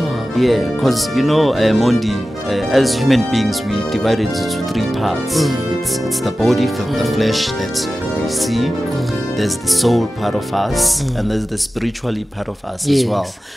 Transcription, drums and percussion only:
0.46 concert bass drum medium
0.46 snare medium
0.82 snare medium
1.00 concert bass drum medium
1.00 snare medium
1.54 concert bass drum medium
1.54 snare medium
2.08 concert bass drum medium
2.08 snare medium
2.08 crash medium
2.62 concert bass drum medium
2.62 snare medium
2.98 snare medium
3.15 concert bass drum medium
3.15 snare medium
3.51 snare medium
3.69 concert bass drum medium
3.69 snare medium
4.06 snare medium
4.23 concert bass drum medium
4.23 snare medium
4.23 crash soft
4.77 concert bass drum medium
4.77 snare medium
5.12 snare medium
5.31 concert bass drum medium
5.31 snare medium
5.67 snare medium
5.84 concert bass drum medium
5.84 snare loud
6.21 snare medium
6.39 concert bass drum loud
6.39 snare medium
6.39 crash soft
6.92 concert bass drum loud
6.92 snare medium
7.29 snare medium
7.47 concert bass drum medium
7.47 snare loud
7.83 snare medium
8.01 concert bass drum medium
8.01 snare medium
8.37 snare medium
8.54 concert bass drum loud
8.54 snare medium
8.54 crash soft
9.08 concert bass drum loud
9.08 snare medium
9.45 snare medium
9.63 concert bass drum medium
9.63 snare medium
10.16 concert bass drum medium
10.16 snare medium
10.69 concert bass drum loud
10.69 snare medium
10.69 crash medium

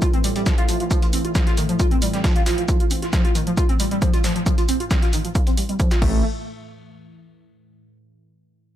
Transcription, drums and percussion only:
0.02 kick loud
0.02 closed hi-hat medium
0.02 shaker medium
0.14 closed hi-hat soft
0.24 open hi-hat loud
0.24 shaker medium
0.36 closed hi-hat soft
0.46 kick loud
0.46 snare loud
0.46 closed hi-hat medium
0.46 shaker medium
0.58 closed hi-hat medium
0.69 open hi-hat loud
0.69 shaker medium
0.80 closed hi-hat medium
0.91 kick loud
0.91 closed hi-hat medium
0.91 shaker medium
1.02 closed hi-hat soft
1.02 closed hi-hat medium
1.13 open hi-hat loud
1.13 shaker medium
1.25 closed hi-hat medium
1.35 kick loud
1.35 snare loud
1.35 closed hi-hat medium
1.35 shaker medium
1.47 snare medium
1.47 closed hi-hat soft
1.57 open hi-hat loud
1.57 shaker medium
1.69 closed hi-hat medium
1.80 kick loud
1.80 closed hi-hat medium
1.80 shaker medium
1.91 closed hi-hat medium
2.02 open hi-hat loud
2.02 shaker medium
2.13 snare medium
2.13 closed hi-hat medium
2.24 kick loud
2.24 snare loud
2.24 closed hi-hat medium
2.24 open hi-hat medium
2.36 closed hi-hat medium
2.46 snare loud
2.46 open hi-hat loud
2.46 shaker medium
2.58 closed hi-hat medium
2.68 kick loud
2.68 closed hi-hat medium
2.68 shaker medium
2.80 closed hi-hat medium
2.91 open hi-hat loud
2.91 shaker medium
3.02 snare soft
3.02 closed hi-hat medium
3.13 kick loud
3.13 snare loud
3.13 closed hi-hat medium
3.13 shaker medium
3.25 closed hi-hat soft
3.35 open hi-hat loud
3.35 shaker medium
3.47 closed hi-hat medium
3.57 kick loud
3.57 closed hi-hat medium
3.57 shaker medium
3.69 closed hi-hat medium
3.80 open hi-hat loud
3.80 shaker medium
3.91 closed hi-hat medium
4.02 kick loud
4.02 closed hi-hat medium
4.02 shaker medium
4.13 closed hi-hat soft
4.13 closed hi-hat medium
4.24 snare loud
4.24 open hi-hat loud
4.24 shaker medium
4.36 closed hi-hat medium
4.46 kick loud
4.46 closed hi-hat medium
4.46 shaker medium
4.58 closed hi-hat soft
4.58 closed hi-hat medium
4.68 open hi-hat loud
4.68 shaker medium
4.80 closed hi-hat medium
4.91 kick loud
4.91 snare loud
4.91 closed hi-hat medium
4.91 shaker medium
5.02 snare medium
5.02 closed hi-hat medium
5.13 open hi-hat loud
5.13 shaker medium
5.25 closed hi-hat medium
5.35 kick loud
5.35 closed hi-hat medium
5.35 shaker medium
5.47 closed hi-hat soft
5.47 closed hi-hat medium
5.57 open hi-hat loud
5.69 closed hi-hat medium
5.80 kick loud
5.80 closed hi-hat medium
5.80 shaker medium
5.91 snare loud
5.91 closed hi-hat medium
5.91 shaker medium
6.02 kick loud
6.02 crash medium

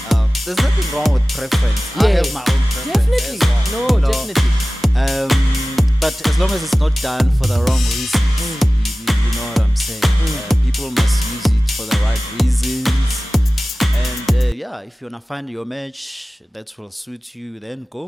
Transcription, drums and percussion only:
0.11 kick loud
0.11 closed hi-hat medium
0.35 open hi-hat medium
0.58 kick loud
0.58 snare medium
0.58 clap loud
0.58 closed hi-hat medium
0.82 open hi-hat medium
1.06 kick loud
1.06 closed hi-hat medium
1.29 open hi-hat medium
1.53 kick loud
1.53 snare medium
1.53 clap loud
1.53 closed hi-hat medium
1.77 open hi-hat medium
2.00 kick loud
2.00 closed hi-hat medium
2.24 open hi-hat medium
2.47 kick loud
2.47 snare medium
2.47 clap loud
2.47 closed hi-hat medium
2.71 open hi-hat medium
2.95 kick loud
2.95 closed hi-hat medium
3.18 open hi-hat medium
3.42 kick loud
3.42 snare medium
3.42 clap loud
3.42 closed hi-hat medium
3.66 open hi-hat medium
3.89 kick loud
3.89 closed hi-hat medium
4.13 open hi-hat medium
4.36 kick loud
4.36 snare medium
4.36 clap loud
4.36 closed hi-hat medium
4.60 open hi-hat medium
4.84 kick loud
4.84 closed hi-hat medium
5.08 open hi-hat medium
5.31 kick loud
5.31 snare medium
5.31 clap loud
5.31 closed hi-hat medium
5.55 open hi-hat medium
5.78 kick loud
5.78 closed hi-hat medium
6.02 open hi-hat medium
6.25 kick loud
6.25 snare medium
6.25 clap loud
6.25 closed hi-hat medium
6.49 open hi-hat medium
6.73 kick loud
6.73 closed hi-hat medium
6.96 open hi-hat medium
7.20 kick loud
7.20 closed hi-hat medium
7.20 high tom medium
7.32 mid tom medium
7.44 mid tom loud
7.44 open hi-hat medium
7.55 floor tom loud
7.67 kick loud
7.67 closed hi-hat medium
7.67 crash loud
7.91 open hi-hat medium
8.14 kick loud
8.14 snare medium
8.14 clap loud
8.14 closed hi-hat medium
8.38 open hi-hat medium
8.61 kick loud
8.61 closed hi-hat medium
8.85 open hi-hat medium
9.08 kick loud
9.08 snare medium
9.08 clap loud
9.08 closed hi-hat medium
9.33 open hi-hat medium
9.56 kick loud
9.56 closed hi-hat medium
9.80 open hi-hat medium
10.03 kick loud
10.03 snare medium
10.03 clap loud
10.03 closed hi-hat medium
10.27 open hi-hat medium
10.51 kick loud
10.51 closed hi-hat medium
10.74 open hi-hat medium
10.98 kick loud
10.98 snare medium
10.98 clap loud
10.98 closed hi-hat medium
11.22 open hi-hat medium
11.45 kick loud
11.45 closed hi-hat medium
11.69 open hi-hat medium
11.92 kick loud
11.92 snare medium
11.92 clap loud
11.92 closed hi-hat medium
12.16 open hi-hat medium
12.40 kick loud
12.40 closed hi-hat medium
12.63 open hi-hat medium
12.86 kick loud
12.86 snare medium
12.86 clap loud
12.86 closed hi-hat medium
13.10 open hi-hat medium
13.34 kick loud
13.34 closed hi-hat medium
13.34 shaker medium
13.46 shaker medium
13.58 open hi-hat loud
13.58 shaker medium
13.69 shaker medium
13.81 kick loud
13.81 snare medium
13.81 clap loud
13.81 closed hi-hat medium
13.81 shaker medium
13.93 shaker medium
14.05 open hi-hat medium
14.05 shaker soft
14.17 shaker medium
14.29 kick loud
14.29 closed hi-hat medium
14.29 shaker medium
14.41 shaker medium

